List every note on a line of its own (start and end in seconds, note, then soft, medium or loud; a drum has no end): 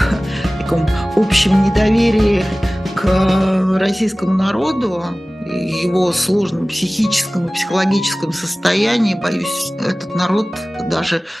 0.00 0.38 C#2 medium
0.00 1.72 C#2 medium
0.00 0.23 C#3 medium
0.00 1.72 C#3 medium
0.00 3.46 F3 medium
0.00 0.21 F3 medium
0.00 0.22 G#3 medium
0.00 3.47 C#4 medium
0.00 0.23 C#4 medium
0.00 0.24 F4 medium
0.00 3.47 G#4 medium
0.00 0.44 A#4 medium
0.00 3.48 C#5 medium
0.00 3.47 F5 medium
0.00 3.47 C#6 medium
0.00 kick loud
0.00 snare soft
0.00 shaker medium
0.13 snare soft
0.22 0.34 F3 medium
0.22 0.34 G#3 medium
0.22 0.33 C#4 medium
0.22 0.32 F4 medium
0.22 snare soft
0.22 shaker medium
0.33 0.44 G#3 soft
0.33 0.45 C#4 soft
0.33 0.44 F4 medium
0.33 snare soft
0.44 0.82 C#2 medium
0.44 0.55 C#3 medium
0.44 0.56 F3 medium
0.44 0.56 G#3 medium
0.44 0.56 C#4 medium
0.44 0.55 F4 medium
0.44 0.66 G#4 medium
0.44 0.87 F5 medium
0.44 kick medium
0.44 snare loud
0.44 clap medium
0.44 shaker medium
0.56 0.66 G#3 soft
0.56 0.66 C#4 soft
0.56 0.67 F4 medium
0.56 snare soft
0.66 0.77 F3 medium
0.66 0.78 G#3 medium
0.66 0.77 C#4 medium
0.66 0.87 F4 medium
0.66 0.76 F4 medium
0.66 snare soft
0.66 shaker medium
0.77 1.00 G#3 soft
0.77 0.99 C#4 soft
0.77 0.97 F4 medium
0.87 1.07 F2 loud
0.87 1.31 F4 medium
0.87 1.50 G#5 loud
0.87 kick loud
0.87 snare soft
0.87 clap medium
0.87 shaker medium
0.98 1.09 G#3 soft
0.98 1.10 C#4 medium
0.98 1.10 F4 medium
1.09 1.21 F3 medium
1.09 1.21 G#3 medium
1.09 1.20 C#4 medium
1.09 1.18 F4 medium
1.09 snare soft
1.09 shaker medium
1.19 1.30 G#3 soft
1.19 1.30 C#4 soft
1.19 1.31 F4 soft
1.19 snare soft
1.30 1.69 C#2 loud
1.30 1.42 C#3 medium
1.30 1.42 F3 medium
1.30 1.42 G#3 medium
1.30 1.42 C#4 medium
1.30 1.41 F4 medium
1.30 1.53 G#4 medium
1.30 kick medium
1.30 snare loud
1.30 clap loud
1.30 shaker medium
1.42 1.73 G#3 soft
1.42 1.74 C#4 medium
1.42 1.75 F4 soft
1.51 1.75 A#4 medium
1.51 3.23 G#5 loud
1.51 snare soft
1.51 shaker medium
1.65 snare soft
1.74 2.12 C#2 loud
1.74 3.47 C#2 medium
1.74 1.97 C#3 medium
1.74 3.47 C#3 medium
1.74 1.94 F3 medium
1.74 1.95 G#3 medium
1.74 1.96 C#4 medium
1.74 1.97 F4 medium
1.74 2.18 A#4 medium
1.74 kick loud
1.74 snare medium
1.74 shaker medium
1.96 2.07 F3 medium
1.96 2.08 G#3 medium
1.96 2.07 C#4 medium
1.96 2.06 F4 medium
1.96 snare medium
1.96 shaker medium
2.08 2.18 G#3 soft
2.08 2.18 C#4 medium
2.08 2.19 F4 medium
2.08 snare medium
2.18 2.56 C#2 medium
2.18 2.29 C#3 medium
2.18 2.30 F3 loud
2.18 2.30 G#3 medium
2.18 2.29 C#4 loud
2.18 2.29 F4 loud
2.18 2.41 G#4 medium
2.18 kick medium
2.18 snare medium
2.18 clap medium
2.18 shaker medium
2.30 2.39 G#3 soft
2.30 2.40 C#4 medium
2.30 2.40 F4 medium
2.40 2.51 F3 medium
2.40 2.51 G#3 medium
2.40 2.50 C#4 medium
2.40 2.62 F4 medium
2.40 2.49 F4 medium
2.40 snare medium
2.40 shaker medium
2.50 2.73 G#3 soft
2.50 2.73 C#4 medium
2.50 2.71 F4 medium
2.50 snare medium
2.63 2.82 F2 loud
2.63 3.06 F4 medium
2.63 kick loud
2.63 snare medium
2.63 clap medium
2.63 shaker loud
2.72 2.83 G#3 soft
2.72 2.84 C#4 medium
2.72 2.84 F4 medium
2.83 2.95 F3 medium
2.83 2.95 G#3 medium
2.83 2.95 C#4 medium
2.83 2.94 F4 medium
2.83 snare medium
2.83 shaker medium
2.95 3.07 G#3 medium
2.95 3.07 C#4 soft
2.95 3.06 F4 medium
2.95 snare medium
3.07 3.44 C#2 medium
3.07 3.18 C#3 medium
3.07 3.18 F3 medium
3.07 3.18 G#3 medium
3.07 3.18 C#4 medium
3.07 3.17 F4 medium
3.07 3.28 G#4 medium
3.07 3.28 C#5 medium
3.07 kick medium
3.07 snare loud
3.07 clap loud
3.07 shaker medium
3.18 3.52 G#3 soft
3.18 3.51 C#4 medium
3.18 3.51 F4 medium
3.29 3.50 A#4 medium
3.29 3.52 C#5 medium
3.29 snare loud
3.29 shaker medium
3.40 snare medium
3.50 5.26 D#2 medium
3.50 5.24 A#3 soft
3.50 3.74 D#5 medium
3.73 4.60 F#4 soft
3.73 4.18 F#5 medium
3.95 4.82 D#3 soft
4.17 5.05 C#4 soft
4.17 4.60 C#5 medium
4.38 4.82 A#2 soft
4.61 5.24 F#4 soft
4.61 5.04 C#5 medium
4.83 5.69 D#3 soft
5.05 5.30 C#4 soft
5.05 5.45 D#5 medium
5.27 7.03 D#2 medium
5.27 7.00 A#3 soft
5.49 6.35 F#4 soft
5.49 5.71 D#5 medium
5.70 6.57 D#3 soft
5.70 6.77 C#5 medium
5.93 6.81 C#4 soft
6.13 6.58 A#2 soft
6.36 7.00 F#4 soft
6.58 7.02 D#3 soft
6.81 7.04 C#4 soft
7.02 7.46 C#3 medium
7.02 7.46 F3 soft
7.02 8.76 G#3 soft
7.02 7.69 C#4 soft
7.02 7.25 F4 medium
7.02 7.26 C#5 medium
7.26 8.11 F4 soft
7.26 7.47 F5 medium
7.47 8.32 F3 soft
7.47 7.68 G#5 medium
7.69 8.56 C#4 soft
7.69 7.89 G#5 medium
7.90 8.34 C#3 soft
7.90 8.12 B5 medium
8.12 8.76 F4 soft
8.12 8.78 A#5 medium
8.33 8.75 F3 soft
8.56 9.44 C#4 soft
8.77 9.21 C#3 medium
8.77 10.53 G#3 soft
8.77 8.99 G#5 medium
9.00 9.87 F4 soft
9.00 9.23 F5 medium
9.21 10.07 F3 soft
9.21 9.43 D#5 medium
9.43 10.31 C#4 soft
9.43 10.09 C#5 medium
9.65 10.09 C#3 soft
9.88 10.51 F4 soft
10.08 10.50 F3 soft
10.08 10.30 C#5 medium
10.31 10.56 C#4 soft
10.31 10.52 C#5 medium
10.53 11.07 D#2 medium
10.53 11.07 A#3 soft
10.53 10.97 F#4 medium
10.53 10.76 D#5 medium
10.74 11.07 F#4 soft
10.74 11.07 F#5 medium
10.97 11.07 D#3 soft
10.97 11.07 A#4 medium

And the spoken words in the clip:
таком общем недоверии к российскому народу, его сложном психическом и психологическом состоянии, боюсь, этот народ даже